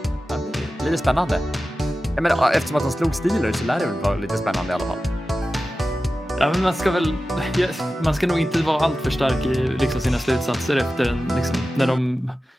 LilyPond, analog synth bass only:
\new Staff \with { instrumentName = "Analog synth bass" } { \clef bass \time 4/4 \key e \dorian \tempo 4 = 120 d,16 r16 d,16 r16 d,16 r16 d,16 r16 d,16 r16 d,16 d,16 d,16 r16 d16 r16 | e,16 r16 e,16 r16 e,16 r16 e,16 r16 e,16 r16 e,16 e,16 e,16 r16 e16 r16 | a,,16 r16 a,,16 r16 a,,16 r16 a,,16 r16 a,,16 r16 a,,16 a,,16 a,,16 r16 b,,8~ | b,,16 r16 b,,16 r16 b,,16 r16 b,,16 r16 b,,16 r16 b,,16 b,,16 b,,16 r16 b,16 r16 |
d,16 r16 d,16 r16 d,16 r16 d,16 r16 d,16 r16 d,16 d,16 d,16 r16 d16 r16 | e,16 r16 e,16 r16 e,16 r16 e,16 r16 e,16 r16 e,16 e,16 e,16 r16 e16 r16 | }